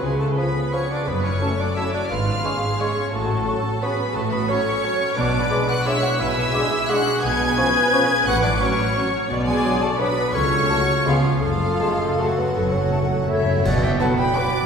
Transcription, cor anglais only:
\new Staff \with { instrumentName = "Cor anglais" } { \time 3/4 \key fis \minor \tempo 4 = 172 gis8 a8 b4 cis'8 d'8 | b8 cis'4 d'8 e'8 d'8 | eis'2 cis'4 | a4. r8 b4 |
a8 b8 cis'2 | d'4. fis'8 e'8 fis'8 | e'2 fis'4 | gis'2. |
fis'8 d'8 cis'2 | r8 gis4 a8 b4 | cis'2 eis4 | eis2 fis4~ |
fis2 e'4 | \key b \minor fis'8 g'8 a'8 b'8 d''4 | }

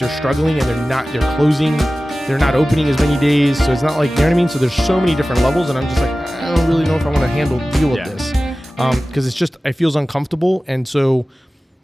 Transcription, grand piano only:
<<
  \new Staff \with { instrumentName = "Grand piano" } { \time 4/4 \key bes \major \tempo 4 = 101 <ees' g' bes' g''>4 <ees' g' bes' g''>4 <ees' g' bes' g''>4 <ees' g' bes' g''>4 | <d' f' bes' f''>4 <d' f' bes' f''>4 <d' f' bes' f''>4 <d' f' bes' f''>4 | <d' f' bes' f''>4 <d' f' bes' f''>4 <d' f' bes' f''>4 <d' f' bes' f''>4 | r1 | }
  \new Staff \with { instrumentName = "Grand piano" } { \clef bass \time 4/4 \key bes \major <ees, ees>2.~ <ees, ees>8 r8 | <d, d>1 | <bes,, bes,>1 | <bes, f d'>4. r2 r8 | }
>>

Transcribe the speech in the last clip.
they're struggling and they're not they're closing they're not opening as many days so it's not like you know what i mean? So there's so many different levels and i'm just like i don't really know if i want to handle deal with Yeah. this. Because it's just it feels uncomfortable and so